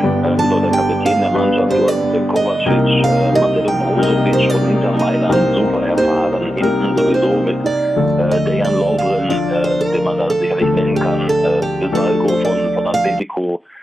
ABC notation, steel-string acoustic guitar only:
X:1
M:4/4
L:1/16
Q:1/4=91
K:Dphr
V:1 name="Steel-string acoustic guitar"
g2 a2 g2 f4 c d3 e2- | e2 f2 e2 g2 e2 c d3 e2 | c4 c4 B2 B c3 d2- | d2 e2 d2 f2 d2 c B3 A2- |
A2 G2 A2 G2 A2 c d3 f2 |]